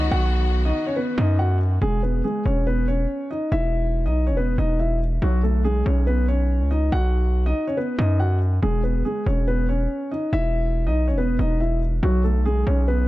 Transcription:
Already playing: D#3 B3 F#4
0.11 B1 F#4 F#5
0.65 D#4 D#5
0.87 C#4 C#5
0.96 B3 B4
1.18 F#2 D#4 D#5
1.39 F#4 F#5
1.82 E1 G#3 G#4
2.03 B3 B4
2.24 G#3 G#4
2.45 E1 C#4 C#5
2.67 B3 B4
2.88 C#4 C#5
3.31 D#4 D#5
3.52 E1 E4 E5
4.06 B1 D#4 D#5
4.27 C#4 C#5
4.32 E1
4.37 B3 B4
4.58 E1 D#4 D#5
4.79 E4 E5
5.22 B1 F#3 F#4
5.43 A3 A4
5.64 G#3 G#4
5.86 B1 C#4 C#5
6.07 B3 B4
6.28 C#4 C#5
6.61 C#2
6.71 D#4 D#5
6.92 B1 F#4 F#5
7.46 D#4 D#5
7.67 C#4 C#5
7.77 B3 B4
7.98 F#2 D#4 D#5
8.20 F#4 F#5
8.62 E1 G#3 G#4
8.84 B3 B4
9.05 G#3 G#4
9.26 E1 C#4 C#5
9.48 B3 B4
9.69 C#4 C#5
10.12 D#4 D#5
10.33 E1 E4 E5
10.87 B1 D#4 D#5
11.08 C#4 C#5
11.13 E1
11.18 B3 B4
11.39 E1 D#4 D#5
11.60 E4 E5
12.03 B1 F#3 F#4
12.24 A3 A4
12.45 G#3 G#4
12.67 B1 C#4 C#5
12.88 B3 B4

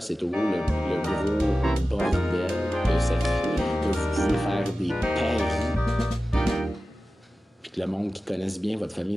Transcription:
0.33 A#3 D#4 G4 D5
0.68 D#2 A#3 D#4 G4 C5, kick, ride
1.04 G3 D4 D#4 G4 A#4 D5 D#5 A#5, hi-hat pedal, ride
1.27 ride
1.40 C2 E3 A#3 C#4 G4, kick, ride
1.62 E3 A#3 C4 C#4 E4 G4 C5 C#5 A#5
1.76 hi-hat pedal, ride
1.99 F3 G#3 A#3 C4 D#4 E4 F4 G4 C5 D#5 G#5, muted upright bass stroke, ride
2.12 F2 G#3 D#4 F4 A#4, kick, ride
2.49 G#3 D#4 F4 C5, hi-hat pedal, ride
2.71 D4 G#4 C5 G5, ride
2.84 A#1 C4 F4 G#4 D5, kick, ride
3.20 C4 F4 G#4 D5, hi-hat pedal, ride
3.42 D#3 G3 A#3 D4 F4, muted upright bass stroke, ride
3.57 D#2 A#3 D#4 G4 C5, kick, ride
3.69 snare
3.81 snare
3.93 G3 D4 D#4 A#4, hi-hat pedal, ride
4.16 D#3 G3 A#3 D4 F4 A#4 D5 G5, ride
4.29 A#1 D#3 A#3 D4 G4, kick, ride
4.66 hi-hat pedal, ride
4.90 G#3 D4 F4 B4
5.02 D#2 A#3 D#4 G4 C5, kick, ride
5.38 A#3 D#4 G4 A#4 D5 G5, hi-hat pedal, ride
5.61 ride
5.74 A#1 A#3 G4 D5 D#5
5.87 snare
5.99 snare
6.10 snare, hi-hat pedal
6.33 D#3 G3 A#3 D4 D#4 F4 A#4 D5 G5, kick, crash
6.46 D#2 D#3 G3 A#3 D4 D#4 F4 A#4 D5 G5, snare, ride bell

